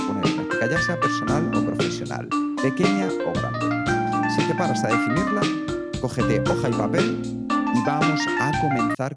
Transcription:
0.00 0.20 C4 medium
0.00 0.34 A4 medium
0.23 0.46 D#4 medium
0.23 snare loud
0.23 closed hi-hat medium
0.38 0.51 A#4 medium
0.50 0.95 F4 medium
0.50 0.77 C5 loud
0.50 closed hi-hat medium
0.76 1.22 A#2 medium
0.76 0.88 D5 loud
0.76 kick loud
0.76 snare soft
0.76 closed hi-hat medium
0.76 shaker soft
0.89 1.02 C5 medium
1.02 1.24 D4 medium
1.02 1.76 D5 loud
1.02 snare soft
1.02 closed hi-hat medium
1.02 shaker soft
1.27 2.19 A#1 loud
1.27 1.62 A3 medium
1.27 1.62 C4 soft
1.27 1.63 D4 medium
1.27 1.50 F4 medium
1.27 kick loud
1.27 closed hi-hat medium
1.27 shaker medium
1.53 1.76 D4 medium
1.53 closed hi-hat medium
1.80 2.25 F4 medium
1.80 snare medium
1.80 closed hi-hat medium
2.06 closed hi-hat medium
2.32 2.54 D4 medium
2.32 closed hi-hat medium
2.58 2.80 C4 medium
2.58 2.84 D5 medium
2.58 closed hi-hat medium
2.58 shaker soft
2.83 3.06 D4 medium
2.83 3.01 F5 loud
2.83 snare loud
2.83 closed hi-hat medium
3.02 3.19 A#4 medium
3.09 3.54 F4 medium
3.09 closed hi-hat medium
3.20 3.37 C5 medium
3.35 3.81 A#1 medium
3.35 3.54 D5 medium
3.35 kick loud
3.35 closed hi-hat medium
3.35 shaker soft
3.54 3.71 D#5 medium
3.61 3.84 D4 medium
3.61 closed hi-hat medium
3.71 3.88 F5 medium
3.86 4.78 A#1 medium
3.86 4.64 G3 medium
3.86 4.64 A3 soft
3.86 4.65 D#4 medium
3.86 4.10 F4 medium
3.86 4.23 G5 loud
3.86 kick medium
3.86 closed hi-hat medium
3.86 shaker medium
4.12 4.36 D4 medium
4.12 closed hi-hat medium
4.23 4.58 A5 medium
4.38 4.84 F4 medium
4.38 snare medium
4.38 closed hi-hat medium
4.58 4.92 G5 medium
4.64 4.88 G3 soft
4.64 4.88 A3 soft
4.64 4.88 D#4 soft
4.64 closed hi-hat medium
4.90 5.13 D4 medium
4.90 5.09 F5 loud
4.90 closed hi-hat medium
5.10 5.27 D#5 medium
5.16 5.39 C4 medium
5.16 kick medium
5.16 closed hi-hat medium
5.16 shaker soft
5.27 6.24 D5 medium
5.42 5.65 D#4 medium
5.42 snare loud
5.42 closed hi-hat medium
5.68 6.14 F4 medium
5.68 kick medium
5.68 closed hi-hat medium
5.93 6.17 D2 medium
5.93 kick medium
5.93 closed hi-hat medium
6.20 6.43 C2 medium
6.20 6.43 D4 medium
6.20 6.45 C5 medium
6.20 kick medium
6.20 closed hi-hat medium
6.20 shaker soft
6.45 7.37 A#1 loud
6.45 6.69 F4 medium
6.45 6.64 A#4 medium
6.45 kick loud
6.45 closed hi-hat medium
6.45 shaker medium
6.66 7.13 A4 medium
6.72 7.48 A3 medium
6.72 7.49 C4 medium
6.72 6.95 D4 medium
6.72 7.49 D4 medium
6.72 closed hi-hat medium
6.98 7.43 F4 medium
6.98 snare loud
6.98 closed hi-hat medium
7.24 closed hi-hat medium
7.50 7.73 A3 soft
7.50 7.73 C4 soft
7.50 7.72 D4 medium
7.50 7.73 D4 medium
7.50 7.68 D5 medium
7.50 closed hi-hat medium
7.67 7.85 A5 medium
7.75 7.99 C4 medium
7.75 closed hi-hat medium
7.75 shaker soft
7.85 8.02 G5 medium
8.01 8.24 D4 medium
8.01 8.18 F5 loud
8.01 snare loud
8.01 closed hi-hat medium
8.20 8.37 A#5 loud
8.28 8.73 F4 medium
8.28 snare soft
8.28 closed hi-hat medium
8.37 8.52 A5 loud
8.53 8.95 A#1 medium
8.53 8.71 G5 medium
8.53 kick medium
8.53 snare soft
8.53 closed hi-hat medium
8.53 shaker soft
8.71 8.87 F5 medium
8.79 8.95 D4 medium
8.79 closed hi-hat medium
8.90 8.95 D#5 medium

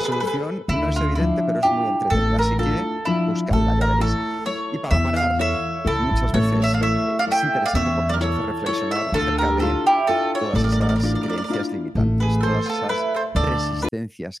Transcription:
0.00 0.05 G#4 soft
0.00 0.13 A4 medium
0.00 0.13 B4 soft
0.00 0.13 C5 medium
0.05 0.12 G#4 medium
0.05 0.11 B4 medium
0.12 0.19 G#4 medium
0.12 0.19 B4 medium
0.20 0.27 G#4 soft
0.20 0.60 A4 medium
0.20 0.26 B4 medium
0.20 0.61 B4 soft
0.20 0.61 C5 medium
0.27 0.35 G#4 soft
0.27 0.35 B4 medium
0.68 1.30 D2 medium
0.68 1.16 D3 soft
0.68 0.96 E4 medium
0.96 1.15 F4 medium
1.15 1.56 F3 soft
1.15 1.55 D4 soft
1.15 1.60 E4 medium
1.15 1.56 E4 soft
1.63 2.02 D4 soft
1.63 2.02 E4 soft
1.63 2.02 F4 medium
1.63 2.12 G4 medium
2.10 2.72 A1 medium
2.10 2.57 A3 medium
2.10 2.37 A4 medium
2.38 2.59 A#4 medium
2.58 2.95 D4 soft
2.58 2.96 E4 soft
2.58 2.96 F4 soft
2.58 3.07 A4 medium
3.05 3.44 F3 medium
3.05 3.43 D4 soft
3.05 3.49 E4 medium
3.05 3.43 E4 soft
3.50 4.12 A1 medium
3.50 3.97 A3 medium
3.50 3.79 A4 medium
3.81 3.99 A#4 medium
4.01 4.37 E4 soft
4.01 4.44 A4 medium
4.01 4.38 A4 soft
4.01 4.38 C#5 medium
4.46 4.84 E4 soft
4.46 4.84 A4 soft
4.46 4.94 C#5 medium
4.46 4.84 C#5 medium
4.91 5.53 E2 medium
4.91 5.38 E3 soft
4.91 5.16 E5 medium
5.16 5.39 F5 medium
5.39 5.77 E4 soft
5.39 5.78 A4 soft
5.39 5.83 C#5 medium
5.39 5.77 C#5 medium
5.39 5.89 E5 medium
5.84 6.09 C#2 medium
5.84 6.23 E4 soft
5.84 6.31 E4 medium
5.84 6.23 A4 soft
5.84 6.31 A4 medium
5.84 6.24 C#5 soft
6.11 6.31 A1 medium
6.34 6.95 A1 medium
6.34 6.79 A3 medium
6.34 6.58 A4 medium
6.34 6.60 C#5 medium
6.62 6.74 C#5 medium
6.62 6.74 E5 medium
6.74 6.80 D5 medium
6.74 6.81 F5 medium
6.81 7.18 E4 soft
6.81 7.18 A4 soft
6.81 7.18 C#5 medium
6.81 7.16 C#5 medium
6.81 7.16 E5 medium
7.19 7.24 D5 medium
7.19 7.24 F5 medium
7.27 7.65 E4 medium
7.27 7.65 A4 soft
7.27 7.65 C#5 medium
7.31 7.63 E5 medium
7.31 7.64 G5 loud
7.66 7.75 D5 medium
7.66 7.75 F5 medium
7.74 8.34 E2 medium
7.74 8.20 C#4 medium
7.74 8.09 C#5 medium
7.74 8.08 E5 medium
8.09 8.14 D5 medium
8.14 8.18 A#4 medium
8.20 8.58 E4 soft
8.20 8.58 A4 soft
8.20 8.66 A4 medium
8.20 8.64 C#5 medium
8.20 8.59 C#5 medium
8.66 9.05 E4 soft
8.66 9.05 A4 soft
8.66 8.92 A4 medium
8.66 8.91 C#5 medium
8.66 9.06 C#5 medium
8.91 9.12 E5 medium
8.95 9.14 C#5 medium
9.12 9.73 D2 medium
9.12 9.60 D3 medium
9.12 9.39 F4 medium
9.12 9.38 A4 medium
9.38 9.60 G4 medium
9.38 9.59 A#4 medium
9.60 9.98 D4 medium
9.60 9.99 E4 soft
9.60 9.99 F4 medium
9.60 9.85 F4 medium
9.60 9.84 A4 medium
9.87 10.07 E4 medium
9.87 10.08 G4 medium
10.07 10.46 D4 soft
10.07 10.45 E4 soft
10.07 10.46 F4 medium
10.07 10.32 F4 medium
10.07 10.31 A4 medium
10.35 10.54 A4 medium
10.35 10.54 C#5 medium
10.54 11.15 A1 medium
10.54 10.99 A3 medium
10.54 10.62 A4 medium
10.54 10.63 D5 medium
10.64 10.70 A#4 soft
10.64 10.71 D5 medium
10.71 10.79 A#4 soft
10.71 10.79 D5 medium
10.81 10.87 A#4 soft
10.81 10.86 D5 medium
10.89 10.94 A#4 soft
10.89 10.94 D5 medium
10.96 11.02 A#4 soft
10.96 10.99 D5 medium
11.00 11.40 D4 medium
11.00 11.40 E4 soft
11.00 11.40 F4 soft
11.00 11.09 A#4 soft
11.00 11.04 D5 soft
11.05 11.14 D5 soft
11.12 11.17 A#4 soft
11.12 11.22 D5 medium
11.21 11.26 A#4 soft
11.21 11.28 D5 soft
11.28 11.32 A#4 soft
11.28 11.36 D5 medium
11.33 11.39 A#4 soft
11.38 11.43 D5 medium
11.42 11.47 A#4 soft
11.42 11.52 D5 medium
11.48 11.86 D4 soft
11.48 11.87 E4 soft
11.48 11.87 F4 soft
11.48 11.54 A#4 soft
11.53 11.62 A#4 soft
11.53 11.61 D5 medium
11.95 12.56 A1 medium
11.95 12.41 A3 soft
12.20 12.41 G#4 medium
12.20 12.40 B4 medium
12.41 12.65 A4 medium
12.41 12.80 A4 soft
12.41 12.80 B4 soft
12.41 12.69 C5 medium
12.41 12.80 C5 soft
12.66 12.86 F4 medium
12.66 12.88 A4 medium
12.89 13.13 E4 medium
12.89 13.27 A4 soft
12.89 13.13 B4 medium
12.89 13.27 B4 soft
12.89 13.27 C5 medium
13.14 13.20 A4 medium
13.14 13.22 C5 medium
13.35 13.89 D2 medium
13.35 13.81 D3 medium
13.35 13.79 A4 medium
13.35 13.79 D5 loud
13.82 13.89 D4 soft
13.82 13.89 F4 soft
13.82 13.89 F4 medium
13.82 13.89 A4 medium
13.82 13.89 B4 medium

